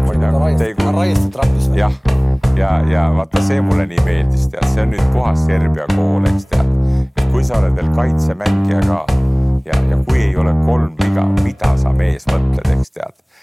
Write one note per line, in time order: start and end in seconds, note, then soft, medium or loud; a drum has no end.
0.13 0.60 D#2 loud
0.78 1.25 G2 medium
0.78 cajon slap loud
1.16 cajon bass medium
1.42 1.89 C2 medium
1.42 cajon bass loud
2.05 2.33 C2 loud
2.05 cajon slap loud
2.43 2.63 C2 loud
2.43 cajon bass medium
2.70 3.16 D#2 medium
3.34 3.80 G2 medium
3.34 cajon slap loud
3.71 cajon bass medium
3.98 4.44 C2 medium
3.98 cajon bass loud
4.61 4.88 C2 loud
4.61 cajon slap loud
4.98 5.18 C2 loud
4.98 cajon bass loud
5.25 5.72 D#2 medium
5.89 6.35 G2 loud
5.89 cajon slap loud
6.26 cajon bass medium
6.53 6.99 C2 medium
6.53 cajon bass loud
7.17 7.44 C2 loud
7.17 cajon slap loud
7.54 7.73 C2 loud
7.54 cajon bass medium
7.81 8.28 D#2 medium
8.46 8.92 G2 loud
8.46 cajon slap loud
8.82 cajon bass medium
9.08 9.55 C2 medium
9.08 cajon bass loud
9.72 9.99 C2 loud
9.72 cajon slap loud
10.09 10.29 C2 loud
10.09 cajon bass medium
10.36 10.83 D#2 medium
10.99 11.46 G2 loud
10.99 cajon slap loud
11.37 cajon bass loud
11.64 12.10 C2 medium
11.64 cajon bass loud
12.27 12.54 C2 loud
12.27 cajon slap loud
12.65 12.84 C2 medium
12.65 cajon bass loud